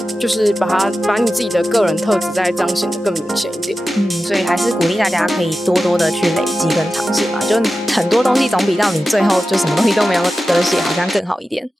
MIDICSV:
0, 0, Header, 1, 6, 480
1, 0, Start_track
1, 0, Key_signature, -4, "minor"
1, 0, Tempo, 472441
1, 88, Time_signature, 4, 2, 24, 8
1, 11376, End_track
2, 0, Start_track
2, 0, Title_t, "Ambient pad"
2, 0, Program_c, 0, 92
2, 0, Note_on_c, 0, 65, 80
2, 0, Note_on_c, 0, 72, 83
2, 0, Note_on_c, 0, 80, 80
2, 3928, Note_off_c, 0, 80, 0
2, 4886, Note_on_c, 0, 80, 75
2, 8802, Note_on_c, 0, 82, 79
2, 8942, Note_off_c, 0, 80, 0
2, 11127, Note_off_c, 0, 72, 0
2, 11127, Note_off_c, 0, 82, 0
2, 11129, Note_off_c, 0, 65, 0
2, 11376, End_track
3, 0, Start_track
3, 0, Title_t, "Analog synth pad"
3, 0, Program_c, 1, 89
3, 0, Note_on_c, 1, 56, 81
3, 0, Note_on_c, 1, 65, 72
3, 0, Note_on_c, 1, 72, 88
3, 3887, Note_off_c, 1, 56, 0
3, 3887, Note_off_c, 1, 65, 0
3, 3887, Note_off_c, 1, 72, 0
3, 3928, Note_on_c, 1, 56, 82
3, 3928, Note_on_c, 1, 65, 76
3, 3928, Note_on_c, 1, 72, 90
3, 11087, Note_off_c, 1, 56, 0
3, 11087, Note_off_c, 1, 65, 0
3, 11087, Note_off_c, 1, 72, 0
3, 11376, End_track
4, 0, Start_track
4, 0, Title_t, "Muted trumpet"
4, 0, Program_c, 2, 59
4, 705, Note_on_c, 2, 65, 88
4, 771, Note_off_c, 2, 65, 0
4, 808, Note_on_c, 2, 65, 72
4, 896, Note_off_c, 2, 65, 0
4, 1048, Note_on_c, 2, 68, 90
4, 1135, Note_off_c, 2, 68, 0
4, 1186, Note_on_c, 2, 68, 70
4, 1251, Note_off_c, 2, 68, 0
4, 2145, Note_on_c, 2, 65, 89
4, 2211, Note_off_c, 2, 65, 0
4, 2247, Note_on_c, 2, 65, 73
4, 2335, Note_off_c, 2, 65, 0
4, 4544, Note_on_c, 2, 65, 88
4, 4611, Note_off_c, 2, 65, 0
4, 4647, Note_on_c, 2, 65, 73
4, 4735, Note_off_c, 2, 65, 0
4, 5265, Note_on_c, 2, 63, 83
4, 5331, Note_off_c, 2, 63, 0
4, 5367, Note_on_c, 2, 63, 73
4, 5455, Note_off_c, 2, 63, 0
4, 8384, Note_on_c, 2, 65, 85
4, 8450, Note_off_c, 2, 65, 0
4, 8486, Note_on_c, 2, 65, 73
4, 8575, Note_off_c, 2, 65, 0
4, 9344, Note_on_c, 2, 65, 85
4, 9410, Note_off_c, 2, 65, 0
4, 9447, Note_on_c, 2, 65, 75
4, 9535, Note_off_c, 2, 65, 0
4, 9687, Note_on_c, 2, 65, 92
4, 9775, Note_off_c, 2, 65, 0
4, 9823, Note_on_c, 2, 65, 78
4, 9890, Note_off_c, 2, 65, 0
4, 10166, Note_on_c, 2, 65, 85
4, 10255, Note_off_c, 2, 65, 0
4, 10304, Note_on_c, 2, 65, 79
4, 10371, Note_off_c, 2, 65, 0
4, 10648, Note_on_c, 2, 65, 98
4, 10736, Note_off_c, 2, 65, 0
4, 10785, Note_on_c, 2, 65, 79
4, 10851, Note_off_c, 2, 65, 0
4, 10889, Note_on_c, 2, 65, 92
4, 10976, Note_off_c, 2, 65, 0
4, 11026, Note_on_c, 2, 65, 79
4, 11091, Note_off_c, 2, 65, 0
4, 11376, End_track
5, 0, Start_track
5, 0, Title_t, "Synth stab"
5, 0, Program_c, 3, 62
5, 705, Note_on_c, 3, 56, 82
5, 705, Note_on_c, 3, 60, 74
5, 705, Note_on_c, 3, 65, 73
5, 705, Note_on_c, 3, 68, 91
5, 912, Note_off_c, 3, 56, 0
5, 912, Note_off_c, 3, 60, 0
5, 912, Note_off_c, 3, 65, 0
5, 912, Note_off_c, 3, 68, 0
5, 2624, Note_on_c, 3, 65, 80
5, 2625, Note_on_c, 3, 56, 87
5, 2625, Note_on_c, 3, 60, 83
5, 2625, Note_on_c, 3, 68, 101
5, 2769, Note_off_c, 3, 56, 0
5, 2769, Note_off_c, 3, 60, 0
5, 2769, Note_off_c, 3, 65, 0
5, 2769, Note_off_c, 3, 68, 0
5, 2864, Note_on_c, 3, 65, 75
5, 2865, Note_on_c, 3, 56, 80
5, 2865, Note_on_c, 3, 60, 74
5, 2865, Note_on_c, 3, 68, 89
5, 2948, Note_off_c, 3, 56, 0
5, 2948, Note_off_c, 3, 60, 0
5, 2948, Note_off_c, 3, 65, 0
5, 2949, Note_off_c, 3, 68, 0
5, 3345, Note_on_c, 3, 56, 81
5, 3345, Note_on_c, 3, 60, 72
5, 3345, Note_on_c, 3, 65, 71
5, 3345, Note_on_c, 3, 70, 89
5, 3428, Note_off_c, 3, 65, 0
5, 3429, Note_off_c, 3, 56, 0
5, 3429, Note_off_c, 3, 60, 0
5, 3429, Note_off_c, 3, 70, 0
5, 4545, Note_on_c, 3, 56, 80
5, 4545, Note_on_c, 3, 60, 74
5, 4545, Note_on_c, 3, 65, 78
5, 4545, Note_on_c, 3, 68, 91
5, 4752, Note_off_c, 3, 56, 0
5, 4752, Note_off_c, 3, 60, 0
5, 4752, Note_off_c, 3, 65, 0
5, 4752, Note_off_c, 3, 68, 0
5, 4785, Note_on_c, 3, 56, 86
5, 4785, Note_on_c, 3, 60, 74
5, 4785, Note_on_c, 3, 65, 73
5, 4785, Note_on_c, 3, 68, 91
5, 4869, Note_off_c, 3, 56, 0
5, 4869, Note_off_c, 3, 60, 0
5, 4869, Note_off_c, 3, 65, 0
5, 4869, Note_off_c, 3, 68, 0
5, 6464, Note_on_c, 3, 68, 99
5, 6465, Note_on_c, 3, 56, 91
5, 6465, Note_on_c, 3, 60, 82
5, 6465, Note_on_c, 3, 65, 79
5, 6609, Note_off_c, 3, 56, 0
5, 6609, Note_off_c, 3, 60, 0
5, 6609, Note_off_c, 3, 65, 0
5, 6609, Note_off_c, 3, 68, 0
5, 6704, Note_on_c, 3, 56, 80
5, 6704, Note_on_c, 3, 60, 77
5, 6704, Note_on_c, 3, 65, 77
5, 6704, Note_on_c, 3, 68, 91
5, 6788, Note_off_c, 3, 56, 0
5, 6788, Note_off_c, 3, 60, 0
5, 6788, Note_off_c, 3, 65, 0
5, 6788, Note_off_c, 3, 68, 0
5, 7185, Note_on_c, 3, 56, 84
5, 7185, Note_on_c, 3, 60, 76
5, 7185, Note_on_c, 3, 65, 79
5, 7185, Note_on_c, 3, 70, 90
5, 7268, Note_off_c, 3, 56, 0
5, 7268, Note_off_c, 3, 60, 0
5, 7268, Note_off_c, 3, 70, 0
5, 7269, Note_off_c, 3, 65, 0
5, 7527, Note_on_c, 3, 60, 70
5, 7527, Note_on_c, 3, 65, 69
5, 7527, Note_on_c, 3, 70, 83
5, 7528, Note_on_c, 3, 56, 74
5, 7695, Note_off_c, 3, 60, 0
5, 7695, Note_off_c, 3, 65, 0
5, 7696, Note_off_c, 3, 56, 0
5, 7696, Note_off_c, 3, 70, 0
5, 8384, Note_on_c, 3, 56, 75
5, 8384, Note_on_c, 3, 60, 73
5, 8384, Note_on_c, 3, 65, 68
5, 8384, Note_on_c, 3, 68, 86
5, 8592, Note_off_c, 3, 56, 0
5, 8592, Note_off_c, 3, 60, 0
5, 8592, Note_off_c, 3, 65, 0
5, 8592, Note_off_c, 3, 68, 0
5, 9345, Note_on_c, 3, 56, 79
5, 9345, Note_on_c, 3, 60, 73
5, 9345, Note_on_c, 3, 65, 74
5, 9345, Note_on_c, 3, 68, 91
5, 9552, Note_off_c, 3, 56, 0
5, 9552, Note_off_c, 3, 60, 0
5, 9552, Note_off_c, 3, 65, 0
5, 9552, Note_off_c, 3, 68, 0
5, 9688, Note_on_c, 3, 56, 84
5, 9688, Note_on_c, 3, 60, 76
5, 9688, Note_on_c, 3, 65, 75
5, 9688, Note_on_c, 3, 68, 91
5, 9903, Note_off_c, 3, 56, 0
5, 9903, Note_off_c, 3, 60, 0
5, 9903, Note_off_c, 3, 65, 0
5, 9903, Note_off_c, 3, 68, 0
5, 10168, Note_on_c, 3, 65, 78
5, 10168, Note_on_c, 3, 68, 89
5, 10169, Note_on_c, 3, 56, 88
5, 10169, Note_on_c, 3, 60, 78
5, 10383, Note_off_c, 3, 65, 0
5, 10383, Note_off_c, 3, 68, 0
5, 10384, Note_off_c, 3, 56, 0
5, 10384, Note_off_c, 3, 60, 0
5, 10648, Note_on_c, 3, 56, 84
5, 10648, Note_on_c, 3, 60, 80
5, 10648, Note_on_c, 3, 65, 79
5, 10648, Note_on_c, 3, 68, 96
5, 10863, Note_off_c, 3, 60, 0
5, 10863, Note_off_c, 3, 65, 0
5, 10863, Note_off_c, 3, 68, 0
5, 10864, Note_off_c, 3, 56, 0
5, 10888, Note_on_c, 3, 65, 83
5, 10888, Note_on_c, 3, 68, 99
5, 10889, Note_on_c, 3, 56, 92
5, 10889, Note_on_c, 3, 60, 80
5, 11103, Note_off_c, 3, 68, 0
5, 11104, Note_off_c, 3, 56, 0
5, 11104, Note_off_c, 3, 60, 0
5, 11104, Note_off_c, 3, 65, 0
5, 11376, End_track
6, 0, Start_track
6, 0, Title_t, "Drums"
6, 88, Note_on_c, 9, 82, 41
6, 190, Note_off_c, 9, 82, 0
6, 328, Note_on_c, 9, 82, 68
6, 430, Note_off_c, 9, 82, 0
6, 465, Note_on_c, 9, 82, 30
6, 566, Note_off_c, 9, 82, 0
6, 569, Note_on_c, 9, 82, 40
6, 670, Note_off_c, 9, 82, 0
6, 706, Note_on_c, 9, 82, 29
6, 807, Note_off_c, 9, 82, 0
6, 809, Note_on_c, 9, 82, 72
6, 910, Note_off_c, 9, 82, 0
6, 946, Note_on_c, 9, 82, 32
6, 1047, Note_off_c, 9, 82, 0
6, 1048, Note_on_c, 9, 82, 39
6, 1150, Note_off_c, 9, 82, 0
6, 1185, Note_on_c, 9, 82, 28
6, 1287, Note_off_c, 9, 82, 0
6, 1288, Note_on_c, 9, 82, 69
6, 1389, Note_off_c, 9, 82, 0
6, 1426, Note_on_c, 9, 82, 33
6, 1527, Note_off_c, 9, 82, 0
6, 1528, Note_on_c, 9, 82, 39
6, 1629, Note_off_c, 9, 82, 0
6, 1665, Note_on_c, 9, 82, 28
6, 1767, Note_off_c, 9, 82, 0
6, 1768, Note_on_c, 9, 82, 66
6, 1869, Note_off_c, 9, 82, 0
6, 1905, Note_on_c, 9, 82, 31
6, 2006, Note_off_c, 9, 82, 0
6, 2008, Note_on_c, 9, 82, 43
6, 2110, Note_off_c, 9, 82, 0
6, 2145, Note_on_c, 9, 82, 31
6, 2247, Note_off_c, 9, 82, 0
6, 2248, Note_on_c, 9, 82, 69
6, 2350, Note_off_c, 9, 82, 0
6, 2385, Note_on_c, 9, 82, 30
6, 2487, Note_off_c, 9, 82, 0
6, 2488, Note_on_c, 9, 82, 41
6, 2589, Note_off_c, 9, 82, 0
6, 2625, Note_on_c, 9, 82, 28
6, 2726, Note_off_c, 9, 82, 0
6, 2727, Note_on_c, 9, 82, 73
6, 2829, Note_off_c, 9, 82, 0
6, 2865, Note_on_c, 9, 82, 31
6, 2967, Note_off_c, 9, 82, 0
6, 2968, Note_on_c, 9, 82, 44
6, 3070, Note_off_c, 9, 82, 0
6, 3106, Note_on_c, 9, 82, 30
6, 3207, Note_off_c, 9, 82, 0
6, 3208, Note_on_c, 9, 82, 70
6, 3310, Note_off_c, 9, 82, 0
6, 3345, Note_on_c, 9, 82, 33
6, 3447, Note_off_c, 9, 82, 0
6, 3448, Note_on_c, 9, 82, 40
6, 3550, Note_off_c, 9, 82, 0
6, 3585, Note_on_c, 9, 82, 30
6, 3686, Note_off_c, 9, 82, 0
6, 3688, Note_on_c, 9, 82, 72
6, 3789, Note_off_c, 9, 82, 0
6, 3825, Note_on_c, 9, 82, 31
6, 3927, Note_off_c, 9, 82, 0
6, 3928, Note_on_c, 9, 38, 45
6, 3928, Note_on_c, 9, 42, 67
6, 4029, Note_off_c, 9, 38, 0
6, 4029, Note_off_c, 9, 42, 0
6, 4168, Note_on_c, 9, 46, 101
6, 4270, Note_off_c, 9, 46, 0
6, 4305, Note_on_c, 9, 42, 53
6, 4407, Note_off_c, 9, 42, 0
6, 4408, Note_on_c, 9, 38, 48
6, 4510, Note_off_c, 9, 38, 0
6, 4545, Note_on_c, 9, 42, 68
6, 4646, Note_off_c, 9, 42, 0
6, 4648, Note_on_c, 9, 46, 102
6, 4749, Note_off_c, 9, 46, 0
6, 4785, Note_on_c, 9, 42, 55
6, 4886, Note_off_c, 9, 42, 0
6, 4887, Note_on_c, 9, 38, 55
6, 4887, Note_on_c, 9, 42, 68
6, 4989, Note_off_c, 9, 38, 0
6, 4989, Note_off_c, 9, 42, 0
6, 5127, Note_on_c, 9, 46, 98
6, 5229, Note_off_c, 9, 46, 0
6, 5265, Note_on_c, 9, 42, 57
6, 5367, Note_off_c, 9, 42, 0
6, 5368, Note_on_c, 9, 38, 55
6, 5368, Note_on_c, 9, 42, 62
6, 5470, Note_off_c, 9, 38, 0
6, 5470, Note_off_c, 9, 42, 0
6, 5608, Note_on_c, 9, 46, 100
6, 5709, Note_off_c, 9, 46, 0
6, 5745, Note_on_c, 9, 42, 52
6, 5847, Note_off_c, 9, 42, 0
6, 5848, Note_on_c, 9, 38, 57
6, 5848, Note_on_c, 9, 42, 67
6, 5950, Note_off_c, 9, 38, 0
6, 5950, Note_off_c, 9, 42, 0
6, 6088, Note_on_c, 9, 46, 107
6, 6190, Note_off_c, 9, 46, 0
6, 6225, Note_on_c, 9, 42, 50
6, 6326, Note_off_c, 9, 42, 0
6, 6328, Note_on_c, 9, 38, 60
6, 6430, Note_off_c, 9, 38, 0
6, 6465, Note_on_c, 9, 42, 66
6, 6567, Note_off_c, 9, 42, 0
6, 6568, Note_on_c, 9, 46, 107
6, 6670, Note_off_c, 9, 46, 0
6, 6705, Note_on_c, 9, 42, 55
6, 6807, Note_off_c, 9, 42, 0
6, 6809, Note_on_c, 9, 38, 66
6, 6809, Note_on_c, 9, 42, 68
6, 6910, Note_off_c, 9, 38, 0
6, 6910, Note_off_c, 9, 42, 0
6, 7048, Note_on_c, 9, 46, 105
6, 7150, Note_off_c, 9, 46, 0
6, 7185, Note_on_c, 9, 42, 55
6, 7287, Note_off_c, 9, 42, 0
6, 7288, Note_on_c, 9, 38, 72
6, 7288, Note_on_c, 9, 42, 66
6, 7390, Note_off_c, 9, 38, 0
6, 7390, Note_off_c, 9, 42, 0
6, 7528, Note_on_c, 9, 46, 108
6, 7629, Note_off_c, 9, 46, 0
6, 7665, Note_on_c, 9, 42, 53
6, 7767, Note_off_c, 9, 42, 0
6, 7767, Note_on_c, 9, 38, 73
6, 7767, Note_on_c, 9, 42, 64
6, 7869, Note_off_c, 9, 38, 0
6, 7869, Note_off_c, 9, 42, 0
6, 8007, Note_on_c, 9, 38, 72
6, 8007, Note_on_c, 9, 46, 109
6, 8109, Note_off_c, 9, 38, 0
6, 8109, Note_off_c, 9, 46, 0
6, 8144, Note_on_c, 9, 42, 51
6, 8246, Note_off_c, 9, 42, 0
6, 8247, Note_on_c, 9, 38, 77
6, 8349, Note_off_c, 9, 38, 0
6, 8384, Note_on_c, 9, 42, 62
6, 8486, Note_off_c, 9, 42, 0
6, 8487, Note_on_c, 9, 38, 83
6, 8487, Note_on_c, 9, 46, 112
6, 8589, Note_off_c, 9, 38, 0
6, 8589, Note_off_c, 9, 46, 0
6, 8624, Note_on_c, 9, 42, 54
6, 8726, Note_off_c, 9, 42, 0
6, 8727, Note_on_c, 9, 38, 81
6, 8727, Note_on_c, 9, 42, 65
6, 8829, Note_off_c, 9, 38, 0
6, 8829, Note_off_c, 9, 42, 0
6, 8966, Note_on_c, 9, 38, 82
6, 8966, Note_on_c, 9, 46, 109
6, 9068, Note_off_c, 9, 38, 0
6, 9068, Note_off_c, 9, 46, 0
6, 9104, Note_on_c, 9, 42, 57
6, 9205, Note_off_c, 9, 42, 0
6, 9207, Note_on_c, 9, 38, 86
6, 9207, Note_on_c, 9, 42, 62
6, 9308, Note_off_c, 9, 38, 0
6, 9308, Note_off_c, 9, 42, 0
6, 9447, Note_on_c, 9, 38, 86
6, 9447, Note_on_c, 9, 46, 106
6, 9548, Note_off_c, 9, 38, 0
6, 9548, Note_off_c, 9, 46, 0
6, 9584, Note_on_c, 9, 42, 51
6, 9686, Note_off_c, 9, 42, 0
6, 9687, Note_on_c, 9, 38, 97
6, 9687, Note_on_c, 9, 42, 62
6, 9789, Note_off_c, 9, 38, 0
6, 9789, Note_off_c, 9, 42, 0
6, 9824, Note_on_c, 9, 38, 86
6, 9926, Note_off_c, 9, 38, 0
6, 9927, Note_on_c, 9, 38, 90
6, 9927, Note_on_c, 9, 46, 114
6, 10029, Note_off_c, 9, 38, 0
6, 10029, Note_off_c, 9, 46, 0
6, 10064, Note_on_c, 9, 38, 84
6, 10064, Note_on_c, 9, 42, 49
6, 10166, Note_off_c, 9, 38, 0
6, 10166, Note_off_c, 9, 42, 0
6, 10167, Note_on_c, 9, 38, 94
6, 10269, Note_off_c, 9, 38, 0
6, 10305, Note_on_c, 9, 38, 85
6, 10305, Note_on_c, 9, 42, 66
6, 10406, Note_off_c, 9, 38, 0
6, 10406, Note_off_c, 9, 42, 0
6, 10407, Note_on_c, 9, 38, 99
6, 10407, Note_on_c, 9, 46, 107
6, 10509, Note_off_c, 9, 38, 0
6, 10509, Note_off_c, 9, 46, 0
6, 10545, Note_on_c, 9, 38, 91
6, 10545, Note_on_c, 9, 42, 54
6, 10646, Note_off_c, 9, 38, 0
6, 10646, Note_off_c, 9, 42, 0
6, 10648, Note_on_c, 9, 38, 105
6, 10648, Note_on_c, 9, 42, 62
6, 10716, Note_off_c, 9, 38, 0
6, 10716, Note_on_c, 9, 38, 92
6, 10750, Note_off_c, 9, 42, 0
6, 10785, Note_off_c, 9, 38, 0
6, 10785, Note_on_c, 9, 38, 92
6, 10836, Note_off_c, 9, 38, 0
6, 10836, Note_on_c, 9, 38, 89
6, 10887, Note_off_c, 9, 38, 0
6, 10887, Note_on_c, 9, 38, 104
6, 10887, Note_on_c, 9, 46, 113
6, 10956, Note_off_c, 9, 38, 0
6, 10956, Note_on_c, 9, 38, 94
6, 10989, Note_off_c, 9, 46, 0
6, 11024, Note_off_c, 9, 38, 0
6, 11024, Note_on_c, 9, 38, 102
6, 11024, Note_on_c, 9, 42, 55
6, 11076, Note_off_c, 9, 38, 0
6, 11076, Note_on_c, 9, 38, 99
6, 11126, Note_off_c, 9, 42, 0
6, 11178, Note_off_c, 9, 38, 0
6, 11264, Note_on_c, 9, 38, 56
6, 11366, Note_off_c, 9, 38, 0
6, 11376, End_track
0, 0, End_of_file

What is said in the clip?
就是把它把你自己的个人特质再彰显的更明显一点。嗯，所以还是鼓励大家可以多多的去累积跟尝试嘛，就很多东西总比到你最后就什么东西都没有得写好像更好一点。